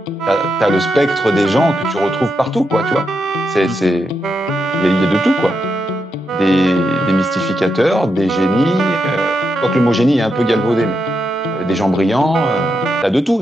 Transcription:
0.07 E3
0.19 E4
0.44 E3
0.69 E3 F#4
0.94 D3
1.08 F#4
1.33 E3
1.46 D4
1.57 F#3
1.83 F#3 E4
1.97 D4
2.09 D3
2.46 C#3
2.71 E3 E4
2.83 F#4
2.95 D3 E4
3.08 G4
3.35 E3
3.60 F#3
3.85 F#3
4.10 E3
4.24 G3
4.48 C#3 D4
4.74 E3
4.99 D3
5.14 D4
5.38 E3
5.51 A3
5.64 F#3
5.89 F#3
6.14 D3
6.28 B3
6.51 C#3
6.66 C#4
6.76 E3
7.01 D3
7.40 E3
7.67 F#3
7.92 F#3
8.17 E3
8.29 B3
8.53 C#3
8.79 E3 D4
9.04 D3
9.17 D4
9.42 E3
9.56 C#4
9.68 F#3
9.93 F#3
10.19 D3
10.31 B3
10.57 C#3
10.69 A3
10.81 E3
11.07 D3
11.45 E3
11.70 F#3
11.96 F#3
12.21 E3
12.35 B3
12.58 C#3
12.82 E3 D4

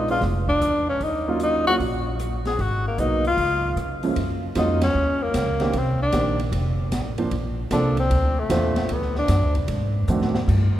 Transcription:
Already playing: A#1 D#4
0.08 G#3 B3 D4 F4, open hi-hat
0.21 F1, kick, snare, open hi-hat
0.48 D4, kick
0.61 E2, cross-stick, closed hi-hat
0.89 C#4
1.00 D#2 D#4, kick, open hi-hat
1.28 F#3 A#3 C#4 F4
1.40 D#4, closed hi-hat
1.67 F#3 A#3 C#4 F4 F#4, open hi-hat
1.80 A#1, kick, open hi-hat
2.19 cross-stick, closed hi-hat
2.45 G#4, snare, open hi-hat
2.59 G#1 F#4, kick, open hi-hat
2.88 A#3
2.98 B1 F#3 A#3 B3 D#4, closed hi-hat
3.25 F4, open hi-hat
3.37 C#2, kick, open hi-hat
3.76 C#3, cross-stick, closed hi-hat
4.03 F#2 F3 G#3 A#3 C#4, open hi-hat
4.16 F#2, kick, ride
4.55 F2 F#3 G#3 A#3 C#4 D#4 F4, kick, snare, hi-hat pedal, ride
4.81 C#4, snare, ride
4.94 D#2
5.23 A#3
5.34 C#2, kick, snare, hi-hat pedal, ride
5.60 D#3 A#3 C4 D4 G4, snare, ride
5.73 C2, kick, ride
5.78 C4
6.02 D4
6.12 A#1 D#3 A#3 C4 D4 G4, kick, snare, hi-hat pedal, ride
6.39 ride
6.52 F1, kick, ride
6.92 A1, kick, snare, hi-hat pedal, ride
7.18 F3 A#3 C4 D4 C5, ride
7.31 A#1, kick, ride
7.71 C2 F3 A#3 C4 D4 A4, kick, snare, hi-hat pedal, ride
7.97 C4, ride
8.10 D2, kick, ride
8.39 A3
8.50 E2 A#2 C4 D4 F4 C5, kick, snare, hi-hat pedal, ride
8.76 snare, ride
8.89 D2 B3, kick, ride
9.02 snare
9.16 D4, snare
9.28 F#2, snare, hi-hat pedal, ride
9.43 D2
9.55 C2, ride
9.68 G#2, kick, ride
10.08 A2 D#3 A3 C4 D4 F#4, hi-hat pedal, high tom
10.22 snare
10.35 snare
10.48 G2, kick, crash

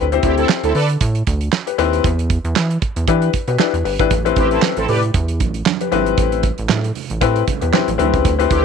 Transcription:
Already playing: D2
0.12 C4 E4 G4 C5, closed hi-hat
0.23 D2 C4 E4 G4, kick, closed hi-hat
0.38 C4 E4 A4, closed hi-hat
0.49 snare, clap
0.64 D2 C4 E4 A4, closed hi-hat
0.75 D3 A4 B4 D5, open hi-hat
0.90 closed hi-hat
1.01 A2, kick, closed hi-hat
1.15 closed hi-hat
1.27 D2, kick, closed hi-hat
1.41 closed hi-hat
1.52 snare, clap
1.67 G4 B4, closed hi-hat
1.78 D#2 C4 E4 G4 B4, closed hi-hat
1.93 closed hi-hat
2.04 E2, kick, closed hi-hat
2.19 closed hi-hat
2.30 kick, closed hi-hat
2.44 E2, closed hi-hat
2.56 E3, snare, clap
2.71 closed hi-hat
2.82 kick, closed hi-hat
2.96 E2, closed hi-hat
3.07 E3 D4 E4 G4 B4, kick, closed hi-hat
3.22 closed hi-hat
3.33 kick, closed hi-hat
3.48 B2 G4 B4, closed hi-hat
3.59 D4 E4 G4 B4, snare, clap
3.73 E2, closed hi-hat
3.84 G1 G4 B4, open hi-hat
3.99 G#1 D4 E4 G4 B4, kick, closed hi-hat
4.11 A1, kick, closed hi-hat, muted conga
4.25 C4 E4 G4 B4, closed hi-hat
4.36 A1 C4 E4 G4, kick, closed hi-hat, muted conga
4.51 C4 E4 A4, closed hi-hat
4.62 snare, clap, high conga
4.77 A1 C4 E4 A4, closed hi-hat
4.88 A2 G4 B4 D5, open hi-hat, low conga
5.03 closed hi-hat
5.14 E2, kick, closed hi-hat, muted conga
5.28 closed hi-hat
5.40 A1, kick, closed hi-hat, muted conga
5.54 closed hi-hat
5.66 snare, clap, high conga
5.81 G4 B4, closed hi-hat
5.92 G#1 C4 E4 G4 B4, closed hi-hat, high conga
6.06 closed hi-hat
6.18 A1, kick, closed hi-hat, muted conga
6.32 closed hi-hat
6.43 kick, closed hi-hat, muted conga
6.58 A1, closed hi-hat
6.69 A2, snare, clap, high conga
6.84 closed hi-hat
6.95 open hi-hat, low conga
7.10 A1, closed hi-hat
7.21 A2 C4 E4 G4 B4, kick, closed hi-hat, muted conga
7.36 closed hi-hat
7.48 kick, closed hi-hat, muted conga, low conga
7.61 E2 G4 B4, closed hi-hat
7.72 C4 E4 G4 B4, snare, clap, high conga
7.88 A1, closed hi-hat
7.98 D2 C4 E4 G4 B4, closed hi-hat, high conga
8.14 C#2, kick, closed hi-hat
8.25 D2, kick, closed hi-hat, muted conga
8.39 C4 E4 G4 B4, closed hi-hat
8.50 D2 C4 E4 G4, kick, closed hi-hat, muted conga

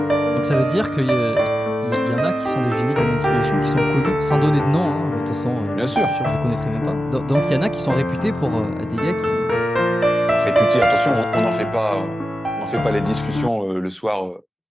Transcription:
Already playing: G2 A#4
0.00 D3
0.10 D5
0.26 A#3
0.53 D#5
0.83 D4
1.09 D5
1.37 A2 D5
1.66 A3
1.92 C4 C5
2.18 D#5
2.45 D#4 G4
2.72 A4
2.96 D2 A#4
3.24 A#2 G4
3.53 D3
3.77 A#4
4.05 D2 A4
4.30 A2 G4
4.59 G2
4.85 D3
5.12 A#3
5.67 D4
5.96 G5
6.24 D2 E5
6.53 A2
6.82 D3
7.35 F3 D5
7.90 F2 C5
8.19 C3
8.45 D#3
8.98 A3 A4
9.24 A4
9.49 A#2 A#4
9.75 F3 C5
10.02 D4 D5
10.29 E5
10.56 F4 D5
10.82 F5
11.08 A2
11.33 F3 E5
11.62 A2
11.91 E3
12.20 C#4
12.45 G5
12.74 D2 F5
13.05 A2
13.35 D3

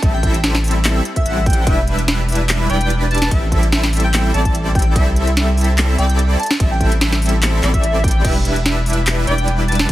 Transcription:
0.02 A1 G3 C4 E4 A4 E5, kick, closed hi-hat
0.14 G5
0.23 G5, kick, closed hi-hat
0.34 closed hi-hat
0.44 snare, closed hi-hat
0.55 snare
0.64 closed hi-hat, open hi-hat
0.71 closed hi-hat
0.85 clap, closed hi-hat
1.05 closed hi-hat
1.16 E5, kick, closed hi-hat
1.26 A1 G3 C4 E4 A4 F#5, closed hi-hat
1.46 G5, kick, closed hi-hat
1.50 closed hi-hat
1.53 closed hi-hat
1.57 G5
1.67 E1 G3 D4 E4 B4 E5, kick, closed hi-hat, ride
1.87 closed hi-hat
1.99 closed hi-hat
2.08 snare, closed hi-hat
2.29 closed hi-hat, open hi-hat
2.35 closed hi-hat
2.49 clap, closed hi-hat, ride
2.70 E1 G3 D4 E4 B4 D5 G5, closed hi-hat
2.81 closed hi-hat
2.90 closed hi-hat
3.11 A5, closed hi-hat
3.15 closed hi-hat
3.18 closed hi-hat
3.22 A5, snare
3.31 A1 G3 C4 E4 A4 E5, kick, closed hi-hat, ride
3.52 kick, closed hi-hat
3.63 closed hi-hat
3.72 snare, closed hi-hat
3.84 snare
3.93 closed hi-hat, open hi-hat
4.00 closed hi-hat
4.04 G5
4.14 G5, clap, closed hi-hat, ride
4.34 A1 G3 C4 E4 A4 D5 A5, closed hi-hat
4.45 A5, kick, closed hi-hat
4.55 closed hi-hat
4.75 G5, kick, closed hi-hat
4.79 closed hi-hat
4.82 G5, closed hi-hat
4.96 C2 G3 C4 E4 A4 E5, kick, closed hi-hat, ride
5.16 closed hi-hat
5.27 closed hi-hat
5.37 snare, closed hi-hat
5.57 closed hi-hat, open hi-hat
5.64 closed hi-hat
5.78 clap, closed hi-hat, ride
5.98 C2 G3 C4 E4 A4 D5 G5, closed hi-hat
6.09 closed hi-hat
6.19 closed hi-hat
6.39 A5, closed hi-hat
6.43 closed hi-hat
6.46 closed hi-hat
6.50 A5, snare
6.60 A1 G3 C4 E4 A4 E5, kick, closed hi-hat, ride
6.71 G5
6.80 G5, kick, closed hi-hat
6.92 closed hi-hat
7.01 snare, closed hi-hat
7.12 snare
7.22 closed hi-hat, open hi-hat
7.29 closed hi-hat
7.42 clap, closed hi-hat, ride
7.63 A1 G3 C4 E4 A4 D5, clap, closed hi-hat
7.74 E5, kick, closed hi-hat
7.83 closed hi-hat
8.04 G5, kick, closed hi-hat
8.08 closed hi-hat
8.11 closed hi-hat
8.15 G5
8.24 E1 G3 D4 E4 B4 E5, kick, closed hi-hat, ride, crash
8.45 closed hi-hat
8.56 closed hi-hat
8.66 snare, closed hi-hat
8.86 closed hi-hat, open hi-hat
8.93 closed hi-hat
9.07 clap, closed hi-hat, ride
9.27 E1 G3 D4 E4 B4 D5 G5, closed hi-hat
9.38 closed hi-hat
9.48 closed hi-hat
9.68 A5, closed hi-hat
9.72 closed hi-hat
9.75 A5, closed hi-hat
9.79 snare

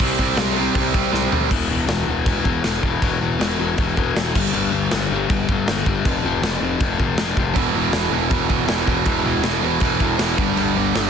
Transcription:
0.00 C2 C3 G3 C4, kick, crash
0.18 C2 C3 G3 C4, kick, crash
0.36 C2 C3 G3 C4, snare, crash
0.56 C3 G3 C4, crash
0.75 C2 C3 G3 C4, kick, crash
0.94 C3 G3 C4, kick, crash
1.13 C2 C3 G3 C4, snare
1.32 D2 C3 G3 C4, floor tom
1.51 E1 E2 B2 E3, kick, crash
1.69 E1 E2 B2 E3
1.87 E1 E2 B2 E3, snare, crash
2.06 E1 E2 B2 E3
2.25 E1 E2 B2 E3, kick, crash
2.44 E1 E2 B2 E3, kick
2.64 E1 E2 B2 E3, snare, crash
2.83 E1 E2 B2 E3, kick
3.02 E1 E2 B2 E3, kick, crash
3.21 E1 E2 B2 E3
3.39 E1 E2 B2 E3, snare, crash
3.59 E1 E2 B2 E3
3.77 E1 E2 B2 E3, kick, crash
3.97 E1 E2 B2 E3, kick
4.15 E1 E2 B2 E3, snare, crash
4.34 G1 G2 D3 G3, kick, crash
4.53 G1 G2 D3 G3, crash
4.71 G1 G2 D3 G3
4.90 G1 G2 D3 G3, snare, crash
5.10 G1 G2 D3 G3
5.28 G1 G2 D3 G3, kick, crash
5.49 G1 G2 D3 G3, kick
5.67 G1 G2 D3 G3, snare, crash
5.86 G1 G2 D3 G3, kick
6.05 F1 F2 C3 F3, kick, crash
6.23 F1 F2 C3 F3
6.42 F1 F2 C3 F3, snare, crash
6.61 F1 F2 C3 F3
6.79 F1 F2 C3 F3, kick, crash
6.99 F1 F2 C3 F3, kick
7.17 F1 F2 C3 F3, snare, crash
7.37 F1 F2 C3 F3, kick
7.55 E1 E2 B2 E3, kick, crash
7.74 E1 E2 B2 E3
7.92 E1 E2 B2 E3, snare, crash
8.11 E1 E2 B2 E3
8.29 E1 E2 B2 E3, kick, crash
8.49 E1 E2 B2 E3, kick
8.67 E1 E2 B2 E3, snare, crash
8.87 E1 E2 B2 E3, kick
9.05 E1 E2 B2 E3, kick, crash
9.24 E1 E2 B2 E3
9.42 E1 E2 B2 E3, snare, crash
9.61 E1 E2 B2 E3
9.80 E1 E2 B2 E3, kick, crash
10.00 E1 E2 B2 E3, kick
10.19 E1 E2 B2 E3, snare, crash
10.38 G1 G2 D3 G3, kick
10.57 G1 G2 D3 G3, crash
10.76 G1 G2 D3 G3
10.95 G1 G2 D3 G3, snare, crash

